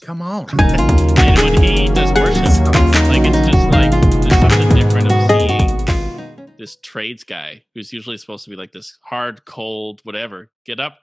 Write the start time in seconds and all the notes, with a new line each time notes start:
0.53 C#3 F#3
0.58 D#1 D#3 F#3 A#3 C#4 D#4 G#5, kick, closed hi-hat
0.64 A#4
0.69 closed hi-hat
0.78 A#1 F4, closed hi-hat
0.89 D#2, kick, closed hi-hat
0.98 closed hi-hat
1.09 closed hi-hat
1.17 A#1 F#4, kick, clap, closed hi-hat
1.28 D#1, kick
1.37 G#4, clap, closed hi-hat
1.48 closed hi-hat
1.57 F#1, kick, closed hi-hat
1.67 closed hi-hat
1.77 closed hi-hat
1.87 closed hi-hat
1.96 F#4, closed hi-hat
2.16 G#4 F#5, closed hi-hat
2.26 C#1, closed hi-hat
2.35 F#4, closed hi-hat
2.46 D#2, kick, closed hi-hat
2.55 closed hi-hat
2.65 closed hi-hat
2.74 D#2 F4, kick, clap, closed hi-hat
2.94 D#4, clap, closed hi-hat
3.05 closed hi-hat
3.11 A#1 C#3 F#3 A#3, closed hi-hat
3.15 D#4 F#4
3.24 F4, closed hi-hat
3.33 D#4, closed hi-hat
3.44 closed hi-hat
3.53 D#1 F#4, kick, closed hi-hat
3.66 B2 D#3
3.72 G#1 G#3 B3 D#4 F5, kick, closed hi-hat
3.78 G#4
3.83 closed hi-hat
3.92 F4, closed hi-hat
4.03 F#1, kick, closed hi-hat
4.12 closed hi-hat
4.22 closed hi-hat
4.31 G#1 F#4, kick, clap, closed hi-hat
4.42 G#2, kick
4.51 G#4, clap, closed hi-hat
4.62 closed hi-hat
4.71 G#2, kick, closed hi-hat
4.81 closed hi-hat
4.90 closed hi-hat
5.01 closed hi-hat
5.10 F#4, closed hi-hat
5.29 G#4 D#5, closed hi-hat
5.40 D#2, closed hi-hat
5.49 G#2 F#4, closed hi-hat
5.59 G#1, kick, closed hi-hat
5.68 closed hi-hat
5.79 closed hi-hat
5.88 G#1 F4, kick, clap, open hi-hat
6.18 D#4
6.38 C#4
6.47 D#4
6.67 B4